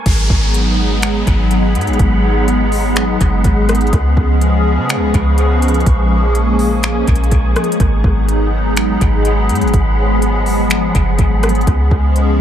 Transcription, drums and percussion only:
0.06 kick, closed hi-hat, crash
0.30 kick
0.54 closed hi-hat
1.02 finger snap, closed hi-hat
1.27 kick, closed hi-hat
1.51 closed hi-hat
1.75 closed hi-hat
1.81 closed hi-hat
1.87 closed hi-hat
1.93 closed hi-hat
1.99 kick, closed hi-hat
2.48 closed hi-hat
2.72 open hi-hat
2.96 finger snap, closed hi-hat
3.21 kick, closed hi-hat
3.44 kick, closed hi-hat
3.69 cross-stick, closed hi-hat
3.75 closed hi-hat
3.81 closed hi-hat
3.87 closed hi-hat
3.93 kick, closed hi-hat
4.17 kick
4.41 closed hi-hat
4.89 finger snap, closed hi-hat
5.14 kick, closed hi-hat
5.38 closed hi-hat
5.62 closed hi-hat
5.68 closed hi-hat
5.74 closed hi-hat
5.80 closed hi-hat
5.86 kick, closed hi-hat
6.35 closed hi-hat
6.59 open hi-hat
6.83 finger snap, closed hi-hat
7.07 kick, closed hi-hat
7.16 closed hi-hat
7.24 closed hi-hat
7.31 kick, closed hi-hat
7.56 cross-stick, closed hi-hat
7.64 closed hi-hat
7.72 closed hi-hat
7.80 kick, closed hi-hat
8.04 kick
8.29 closed hi-hat
8.77 finger snap, closed hi-hat
9.01 kick, closed hi-hat
9.25 closed hi-hat
9.49 closed hi-hat
9.55 closed hi-hat
9.61 closed hi-hat
9.68 closed hi-hat
9.74 kick, closed hi-hat
10.22 closed hi-hat
10.46 open hi-hat
10.70 finger snap, closed hi-hat
10.95 kick, closed hi-hat
11.19 kick, closed hi-hat
11.43 cross-stick, closed hi-hat
11.49 closed hi-hat
11.55 closed hi-hat
11.61 closed hi-hat
11.67 kick, closed hi-hat
11.91 kick
12.16 closed hi-hat

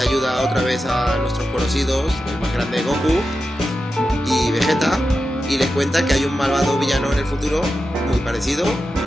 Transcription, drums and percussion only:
0.06 kick, closed hi-hat
0.39 closed hi-hat
0.57 snare, closed hi-hat
0.89 closed hi-hat
1.07 kick, snare, closed hi-hat
1.39 closed hi-hat
1.58 snare, closed hi-hat
1.90 closed hi-hat
2.08 kick, snare
2.26 snare
2.43 snare
2.59 snare
2.76 snare
2.92 snare
3.09 kick, crash
3.41 closed hi-hat
3.59 snare, closed hi-hat
3.92 closed hi-hat
4.10 kick, closed hi-hat
4.42 closed hi-hat
4.60 snare, closed hi-hat
4.92 snare, closed hi-hat
5.10 kick, closed hi-hat
5.42 snare, closed hi-hat
5.60 snare, closed hi-hat
5.92 closed hi-hat
6.10 kick, closed hi-hat
6.43 snare, closed hi-hat
6.61 snare, closed hi-hat
6.93 kick, closed hi-hat
7.12 kick, closed hi-hat
7.45 snare, closed hi-hat
7.62 snare, closed hi-hat
7.95 closed hi-hat
8.13 kick, closed hi-hat
8.46 closed hi-hat
8.64 snare, closed hi-hat
8.95 snare, closed hi-hat

